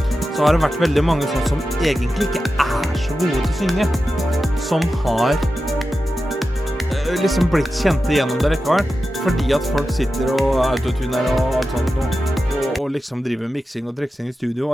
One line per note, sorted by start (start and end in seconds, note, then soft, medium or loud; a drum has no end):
0.00 0.13 G1 loud
0.00 0.44 C4 loud
0.00 0.44 D#4 medium
0.00 0.10 G4 medium
0.00 0.44 G4 medium
0.00 0.44 A#4 loud
0.11 0.19 C2 loud
0.11 high conga loud
0.11 shaker medium
0.22 high conga medium
0.22 low conga loud
0.22 shaker medium
0.35 0.46 G4 medium
0.35 muted conga soft
0.35 shaker medium
0.47 0.57 G1 loud
0.47 1.18 A#3 medium
0.47 1.18 C4 medium
0.47 1.18 F4 medium
0.47 1.19 A4 medium
0.47 kick loud
0.47 shaker medium
0.60 0.70 G4 medium
0.60 muted conga medium
0.60 shaker soft
0.71 0.84 G4 medium
0.71 shaker soft
0.85 0.94 D2 medium
0.85 finger snap medium
0.85 muted conga soft
0.85 shaker medium
0.96 1.09 C5 medium
0.96 kick loud
0.96 shaker soft
1.09 1.20 G4 medium
1.09 muted conga soft
1.09 low conga medium
1.09 shaker soft
1.21 2.42 A#3 loud
1.21 2.42 C4 medium
1.21 2.42 F4 medium
1.21 2.42 A4 loud
1.21 1.34 D5 medium
1.21 shaker medium
1.35 1.91 G1 medium
1.35 1.45 A#4 medium
1.35 shaker medium
1.45 1.59 G4 medium
1.45 kick loud
1.45 muted conga soft
1.45 shaker medium
1.59 high conga medium
1.59 shaker medium
1.71 muted conga soft
1.71 shaker medium
1.84 1.95 G4 medium
1.84 finger snap medium
1.84 high conga medium
1.84 shaker medium
1.95 kick loud
1.95 muted conga soft
1.95 shaker medium
2.09 2.18 G1 medium
2.09 2.19 G4 medium
2.09 shaker soft
2.20 2.31 F1 medium
2.20 2.33 G4 loud
2.20 high conga medium
2.20 shaker medium
2.35 muted conga soft
2.35 shaker soft
2.45 3.17 C4 medium
2.45 3.17 D#4 medium
2.45 3.17 A4 medium
2.45 2.58 C5 medium
2.45 finger snap medium
2.45 kick loud
2.45 shaker medium
2.58 2.77 G1 medium
2.58 2.69 G4 medium
2.58 muted conga medium
2.58 shaker medium
2.70 2.83 D5 medium
2.70 shaker soft
2.84 2.92 D2 loud
2.84 2.94 A4 medium
2.84 finger snap medium
2.84 muted conga soft
2.84 shaker medium
2.95 3.08 G4 medium
2.95 kick loud
2.95 shaker soft
3.09 muted conga soft
3.09 shaker soft
3.20 4.41 C4 loud
3.20 4.41 D#4 medium
3.20 4.41 F4 medium
3.20 4.41 A4 loud
3.20 shaker medium
3.33 3.77 G1 medium
3.33 3.43 G4 medium
3.33 shaker soft
3.43 kick loud
3.43 muted conga soft
3.43 shaker soft
3.58 3.68 G4 medium
3.58 shaker soft
3.69 3.81 G4 medium
3.69 finger snap medium
3.69 muted conga medium
3.69 shaker medium
3.82 4.39 D2 medium
3.82 high conga medium
3.82 shaker soft
3.93 4.06 C5 medium
3.93 kick loud
3.93 muted conga soft
3.93 shaker medium
4.07 4.18 G4 medium
4.07 high conga loud
4.07 shaker medium
4.18 4.32 D5 medium
4.18 high conga medium
4.18 low conga medium
4.18 shaker medium
4.32 4.42 A4 medium
4.32 muted conga soft
4.32 shaker soft
4.43 4.54 G1 loud
4.43 5.15 D4 medium
4.43 5.15 D#4 medium
4.43 5.15 G4 medium
4.43 4.57 G4 medium
4.43 5.15 A#4 medium
4.43 kick loud
4.43 shaker medium
4.57 muted conga medium
4.57 shaker soft
4.69 shaker soft
4.82 4.90 D2 medium
4.82 4.92 G4 medium
4.82 finger snap medium
4.82 muted conga soft
4.82 shaker medium
4.93 kick loud
4.93 shaker soft
5.06 5.17 G4 medium
5.06 muted conga soft
5.06 low conga medium
5.06 shaker soft
5.18 6.39 D4 medium
5.18 6.39 D#4 medium
5.18 6.39 G4 medium
5.18 5.30 G4 loud
5.18 6.39 A#4 loud
5.18 shaker medium
5.32 5.88 G1 medium
5.32 shaker soft
5.42 5.55 C5 medium
5.42 kick loud
5.42 muted conga soft
5.42 shaker soft
5.56 5.66 G4 medium
5.56 high conga medium
5.56 shaker soft
5.67 5.81 D5 medium
5.67 muted conga medium
5.67 shaker medium
5.81 5.91 A#4 medium
5.81 finger snap medium
5.81 high conga medium
5.81 shaker soft
5.92 6.05 G4 medium
5.92 kick loud
5.92 muted conga soft
5.92 shaker medium
6.06 6.14 G1 medium
6.06 shaker soft
6.17 6.28 F1 medium
6.17 high conga medium
6.17 shaker medium
6.31 6.41 G4 medium
6.31 muted conga medium
6.31 shaker soft
6.42 7.14 C4 medium
6.42 7.14 D#4 medium
6.42 7.14 G4 medium
6.42 7.14 A#4 medium
6.42 finger snap medium
6.42 kick loud
6.42 shaker medium
6.56 6.74 G1 medium
6.56 6.65 G4 medium
6.56 muted conga soft
6.56 shaker medium
6.67 6.79 G4 medium
6.67 shaker soft
6.80 6.89 D2 loud
6.80 finger snap medium
6.80 muted conga soft
6.80 shaker medium
6.91 7.04 C5 medium
6.91 kick loud
6.91 shaker soft
7.05 7.15 G4 medium
7.05 muted conga soft
7.05 shaker soft
7.16 7.63 C4 loud
7.16 7.64 D#4 medium
7.16 7.64 G4 medium
7.16 7.64 A#4 loud
7.16 7.29 D5 medium
7.16 shaker medium
7.30 7.66 G1 medium
7.30 7.40 A#4 medium
7.30 shaker soft
7.41 7.54 G4 medium
7.41 kick loud
7.41 muted conga soft
7.41 shaker soft
7.55 shaker medium
7.65 8.06 G1 medium
7.65 8.01 C4 medium
7.65 8.01 D#4 medium
7.65 8.01 G4 medium
7.65 8.01 A#4 medium
7.65 finger snap medium
7.65 muted conga medium
7.65 shaker medium
7.79 7.90 D4 medium
7.79 high conga medium
7.79 shaker medium
7.90 8.03 D5 medium
7.90 kick loud
7.90 muted conga soft
7.90 shaker medium
8.04 8.13 C2 loud
8.04 8.37 C4 medium
8.04 8.37 D#4 medium
8.04 8.37 G4 medium
8.04 8.37 A#4 loud
8.04 8.15 G5 medium
8.04 high conga loud
8.04 shaker soft
8.15 8.28 G4 loud
8.15 high conga medium
8.15 low conga medium
8.15 shaker medium
8.29 8.35 A#4 loud
8.29 muted conga soft
8.29 shaker soft
8.40 8.51 G1 loud
8.40 9.12 A#3 medium
8.40 9.12 C4 medium
8.40 9.12 F4 medium
8.40 8.53 G4 medium
8.40 9.12 A4 medium
8.40 kick loud
8.40 shaker medium
8.54 muted conga medium
8.54 shaker medium
8.65 shaker medium
8.79 8.87 D2 loud
8.79 8.89 G4 medium
8.79 finger snap loud
8.79 mid tom medium
8.79 muted conga soft
8.79 shaker medium
8.90 kick loud
8.90 shaker medium
9.03 9.13 G4 medium
9.03 muted conga soft
9.03 low conga medium
9.03 shaker medium
9.14 10.36 A#3 medium
9.14 10.36 C4 medium
9.14 10.36 F4 medium
9.14 9.27 G4 loud
9.14 10.36 A4 loud
9.14 shaker medium
9.28 9.84 G1 medium
9.28 mid tom medium
9.28 shaker medium
9.39 9.52 C5 medium
9.39 kick loud
9.39 muted conga soft
9.39 shaker medium
9.53 9.63 G4 medium
9.53 high conga medium
9.53 shaker medium
9.64 9.77 D5 medium
9.64 muted conga medium
9.64 shaker medium
9.78 9.88 A#4 medium
9.78 finger snap medium
9.78 high conga medium
9.78 shaker medium
9.88 10.02 G4 medium
9.88 kick loud
9.88 muted conga soft
9.88 shaker medium
10.03 10.11 G1 medium
10.03 shaker soft
10.13 10.24 F1 medium
10.13 high conga medium
10.13 shaker medium
10.27 10.37 G4 medium
10.27 muted conga soft
10.27 shaker soft
10.38 11.10 C4 medium
10.38 11.10 D#4 medium
10.38 11.10 A4 medium
10.38 finger snap medium
10.38 kick loud
10.38 shaker medium
10.52 10.70 G1 medium
10.52 10.62 G4 medium
10.52 muted conga soft
10.52 shaker medium
10.63 10.76 G4 medium
10.63 shaker soft
10.77 10.85 D2 loud
10.77 finger snap loud
10.77 mid tom medium
10.77 muted conga soft
10.77 shaker loud
10.88 11.00 C5 medium
10.88 kick loud
10.88 shaker medium
11.02 11.12 G4 medium
11.02 muted conga soft
11.02 shaker medium
11.13 12.34 C4 loud
11.13 12.34 D#4 medium
11.13 12.34 F4 medium
11.13 12.34 A4 loud
11.13 11.26 D5 medium
11.13 shaker medium
11.26 11.71 G1 medium
11.26 11.37 A4 medium
11.26 mid tom medium
11.26 shaker medium
11.37 11.51 G4 medium
11.37 kick loud
11.37 muted conga soft
11.37 shaker medium
11.52 shaker medium
11.62 finger snap medium
11.62 muted conga soft
11.62 shaker medium
11.76 12.33 D2 loud
11.76 11.86 G4 medium
11.76 high conga medium
11.76 shaker medium
11.87 kick loud
11.87 muted conga soft
11.87 shaker medium
12.01 12.11 G4 medium
12.01 mid tom medium
12.01 high conga loud
12.01 shaker soft
12.12 12.24 G4 loud
12.12 high conga medium
12.12 low conga loud
12.12 shaker medium
12.26 muted conga medium
12.26 shaker soft
12.37 12.47 G1 loud
12.37 12.78 D4 medium
12.37 12.78 D#4 medium
12.37 12.78 G4 medium
12.37 12.78 A#4 medium
12.37 12.49 C5 medium
12.37 kick loud
12.37 shaker medium
12.50 12.61 G4 medium
12.50 muted conga soft
12.50 shaker medium
12.61 12.75 D5 medium
12.61 shaker medium
12.75 12.78 A#4 medium
12.75 muted conga soft